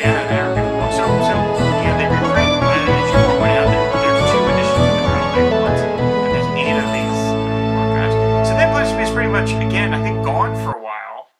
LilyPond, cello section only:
\new Staff \with { instrumentName = "Cello section" } { \clef bass \time 3/4 \key a \major \tempo 4 = 104 a,8 a,8 a,8 a,8 e,8 e,8 | e,8 e,8 e,8 e,8 e,8 e,8 | a,8 a,8 a,8 a,8 fis,8 fis,8 | e,8 e,8 e,8 e,8 e,8 e,8 |
a,2.~ | a,2. | }